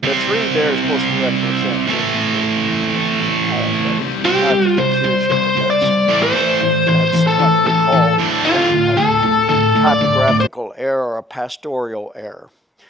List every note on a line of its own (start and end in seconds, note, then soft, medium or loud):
0.04 0.57 C3 medium
0.04 0.57 G3 medium
0.04 0.31 C4 medium
0.04 0.31 E4 medium
0.04 0.29 G4 medium
0.04 0.29 C5 medium
0.29 0.84 C4 soft
0.29 0.84 E4 soft
0.29 0.83 G4 soft
0.29 0.82 C5 medium
0.83 1.10 C4 soft
0.83 1.11 E4 soft
0.83 1.10 G4 medium
0.83 1.11 C5 medium
1.10 1.62 C3 medium
1.10 1.62 G3 medium
1.10 1.37 C4 medium
1.10 1.36 E4 medium
1.10 1.34 G4 medium
1.10 1.34 C5 medium
1.35 1.61 C4 soft
1.35 1.61 E4 soft
1.35 1.61 G4 medium
1.35 1.62 C5 medium
1.61 1.88 C4 medium
1.61 1.88 E4 medium
1.61 1.87 G4 medium
1.61 1.87 C5 medium
1.88 2.13 A2 medium
1.88 2.13 E3 medium
1.88 2.14 A3 medium
1.88 2.14 C4 medium
1.88 2.15 E4 medium
1.88 2.15 A4 medium
2.14 2.67 A2 medium
2.14 2.67 E3 medium
2.14 2.41 A3 medium
2.14 2.40 C4 medium
2.14 2.40 E4 medium
2.14 2.39 A4 medium
2.40 2.94 A3 soft
2.40 2.94 C4 soft
2.40 2.93 E4 soft
2.40 2.92 A4 medium
2.94 3.19 A3 soft
2.94 3.20 C4 soft
2.94 3.20 E4 medium
2.94 3.20 A4 medium
3.19 3.72 A2 medium
3.19 3.72 E3 medium
3.19 3.47 A3 medium
3.19 3.46 C4 medium
3.19 3.46 E4 medium
3.19 3.44 A4 medium
3.46 3.71 A3 soft
3.46 3.72 C4 soft
3.46 3.72 E4 medium
3.46 3.73 A4 medium
3.72 3.97 A3 medium
3.72 3.97 C4 medium
3.72 3.98 E4 medium
3.72 3.98 A4 medium
3.98 4.24 C3 medium
3.98 4.24 G3 medium
3.98 4.24 C4 medium
3.98 4.24 E4 medium
3.98 4.23 G4 medium
3.98 4.23 C5 medium
4.25 4.49 C3 medium
4.25 4.50 G3 medium
4.25 4.50 C4 medium
4.25 4.68 G4 medium
4.50 4.74 C3 medium
4.50 4.75 G3 medium
4.68 4.79 F4 medium
4.78 5.01 C3 medium
4.78 5.01 G3 medium
4.78 5.31 C5 medium
5.04 5.27 C3 medium
5.04 5.28 G3 medium
5.30 5.53 C3 medium
5.30 5.53 G3 medium
5.30 5.67 C5 medium
5.55 5.79 C3 medium
5.55 5.79 G3 medium
5.70 6.24 D5 medium
5.81 6.05 C3 medium
5.81 6.06 G3 medium
6.08 6.32 A2 medium
6.08 6.33 E3 medium
6.08 6.33 A3 medium
6.23 6.88 C5 medium
6.34 6.59 A2 medium
6.34 6.59 E3 medium
6.34 6.59 A3 medium
6.60 6.84 A2 medium
6.60 6.84 E3 medium
6.86 7.10 A2 medium
6.86 7.10 E3 medium
6.86 7.27 C5 medium
7.13 7.36 A2 medium
7.13 7.37 E3 medium
7.27 7.65 A4 medium
7.39 7.63 A2 medium
7.39 7.63 E3 medium
7.66 7.89 A2 medium
7.66 7.89 E3 medium
7.66 8.15 A4 medium
7.92 8.15 A2 medium
7.92 8.16 E3 medium
8.17 8.42 D2 medium
8.17 8.43 A2 medium
8.17 8.43 D3 medium
8.43 8.68 D2 medium
8.43 8.69 A2 medium
8.43 8.69 D3 medium
8.43 8.99 F4 medium
8.71 8.94 D2 medium
8.71 8.94 A2 medium
8.97 9.20 D2 medium
8.97 9.20 A2 medium
8.97 9.48 A4 medium
9.23 9.46 D2 medium
9.23 9.46 A2 medium
9.49 9.73 D2 medium
9.49 9.73 A2 medium
9.49 9.86 A4 medium
9.75 9.99 D2 medium
9.75 9.99 A2 medium
9.87 10.36 D5 medium
10.01 10.25 D2 medium
10.01 10.25 A2 medium
10.29 10.48 D2 medium
10.29 10.48 A2 medium
10.40 10.48 C5 medium